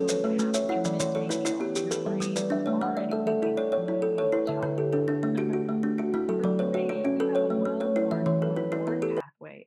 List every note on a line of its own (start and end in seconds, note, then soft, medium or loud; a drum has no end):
0.08 0.23 B4 medium
0.08 0.54 C#5 medium
0.08 maracas medium
0.24 0.54 A3 medium
0.24 0.70 B4 medium
0.39 0.69 A3 medium
0.39 maracas medium
0.54 0.85 C#5 medium
0.54 1.00 E5 medium
0.54 maracas medium
0.69 0.99 E4 medium
0.69 1.00 F#5 medium
0.85 1.15 E3 medium
0.85 1.15 D5 medium
0.85 maracas medium
1.00 1.30 E3 medium
1.00 1.45 C#5 medium
1.00 maracas medium
1.15 1.61 A4 medium
1.15 1.60 C#5 medium
1.29 1.60 E4 medium
1.29 1.75 B4 medium
1.29 maracas medium
1.45 1.75 E4 medium
1.45 1.91 B4 medium
1.45 maracas medium
1.60 1.75 B3 medium
1.60 1.75 G4 medium
1.76 1.91 G4 medium
1.76 maracas medium
1.91 2.05 A4 medium
1.91 2.36 B4 medium
1.91 maracas medium
2.06 2.36 G3 medium
2.06 2.51 A4 medium
2.20 2.51 G3 medium
2.20 maracas medium
2.36 2.66 B4 medium
2.36 2.81 D5 medium
2.36 maracas medium
2.50 2.81 D4 medium
2.50 2.82 E5 medium
2.66 2.97 A3 medium
2.66 2.96 C#5 medium
2.81 3.12 A3 medium
2.81 3.27 F#5 medium
2.97 3.42 D5 medium
2.97 3.10 E5 medium
3.11 3.42 A4 medium
3.11 3.57 E5 medium
3.27 3.42 A4 medium
3.27 3.72 E5 medium
3.42 3.72 E4 medium
3.42 3.88 A4 medium
3.57 3.71 C#5 medium
3.57 4.03 D5 medium
3.72 4.17 C#5 medium
3.88 4.18 E4 medium
4.02 4.32 A4 medium
4.18 4.48 C#5 medium
4.18 4.63 C#5 medium
4.32 4.63 E4 medium
4.32 4.62 B4 medium
4.47 4.78 D3 medium
4.47 4.78 E5 medium
4.63 4.93 D3 medium
4.63 5.08 B4 medium
4.78 5.23 G4 medium
4.78 4.91 A4 medium
4.93 5.23 D4 medium
4.93 5.38 A4 medium
5.08 5.22 D4 medium
5.08 5.54 A4 medium
5.23 5.53 A3 medium
5.23 5.69 D4 medium
5.38 5.52 F#4 medium
5.38 5.83 G4 medium
5.53 5.97 F#4 medium
5.53 5.98 F#4 medium
5.69 5.99 A3 medium
5.83 6.14 D4 medium
5.98 6.44 F#4 medium
5.98 6.29 F#4 medium
6.14 6.44 A3 medium
6.14 6.44 E4 medium
6.29 6.59 F#3 medium
6.29 6.59 A4 medium
6.44 6.74 F#3 medium
6.44 6.90 D5 medium
6.59 7.05 B4 medium
6.59 6.73 C#5 medium
6.74 7.05 F#4 medium
6.74 7.20 C#5 medium
6.89 7.04 F#4 medium
6.89 7.34 C#5 medium
7.05 7.20 C#4 medium
7.05 7.50 F#4 medium
7.20 7.35 A4 medium
7.20 7.50 B4 medium
7.35 7.79 C#5 medium
7.35 7.80 C#5 medium
7.50 7.81 A3 medium
7.65 7.96 A3 medium
7.80 8.11 C#5 medium
7.80 8.26 C#5 medium
7.96 8.26 E4 medium
7.96 8.26 B4 medium
8.11 8.41 E3 medium
8.11 8.41 E5 medium
8.26 8.56 E3 medium
8.26 8.72 C#5 medium
8.42 8.87 A4 medium
8.42 8.55 B4 medium
8.56 8.87 E4 medium
8.56 9.02 B4 medium
8.72 8.86 E4 medium
8.72 9.17 B4 medium
8.87 9.02 B3 medium
8.87 9.21 E4 medium
9.02 9.17 G4 medium
9.02 9.21 A4 medium
9.17 9.21 B4 medium